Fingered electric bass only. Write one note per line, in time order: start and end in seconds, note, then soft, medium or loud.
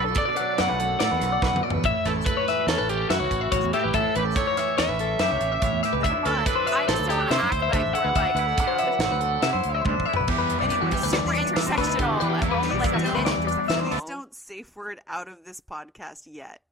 0.00 0.13 B1 loud
0.59 0.67 F#2 medium
0.71 0.94 B1 medium
1.01 1.09 A2 loud
1.12 1.19 E2 loud
1.21 1.37 B1 loud
1.42 1.50 B1 medium
1.54 1.61 F#2 medium
1.74 1.82 E2 medium
1.84 1.92 A1 medium
2.05 2.22 A1 loud
2.67 2.75 E2 medium
2.79 3.03 A1 medium
3.10 3.18 F#2 loud
3.19 3.28 C#2 medium
3.31 3.47 A1 medium
3.52 3.60 A1 medium
3.64 3.72 E2 medium
3.85 3.93 A1 medium
3.94 4.02 A1 medium
4.16 4.32 A1 loud
4.79 4.87 E2 medium
4.89 5.13 A1 medium
5.19 5.28 F#2 loud
5.32 5.40 C#2 loud
5.41 5.57 A1 medium
5.62 5.70 A1 loud
5.73 5.81 E2 medium
5.93 6.02 C#2 medium
6.04 6.13 D2 loud
6.26 6.42 D2 loud
6.88 6.97 A1 medium
7.00 7.24 D2 medium
7.30 7.39 C3 loud
7.42 7.50 F#2 medium
7.52 7.68 D2 medium
7.73 7.82 D2 loud
7.84 7.92 A1 medium
8.05 8.13 D2 medium
8.15 8.24 D2 medium
8.35 8.52 D2 loud
8.99 9.08 A1 medium
9.11 9.36 D2 medium
9.42 9.51 C3 loud
9.54 9.62 F#2 loud
9.65 9.81 D2 medium
9.85 9.94 D2 medium
9.97 10.05 A1 medium
10.19 10.27 B1 medium
10.28 10.53 E2 medium
10.62 10.70 B1 medium
10.82 10.90 E3 medium
11.03 11.20 D2 medium
11.25 11.41 E2 medium
11.56 11.73 E3 medium
11.78 11.94 D2 medium
11.98 12.15 D3 medium
12.22 12.38 E3 medium
12.42 12.67 E2 medium
12.73 12.81 B1 medium
12.95 13.04 E3 medium
13.17 13.34 D2 medium
13.38 13.55 E2 medium
13.69 13.86 E3 medium
13.91 14.01 D2 medium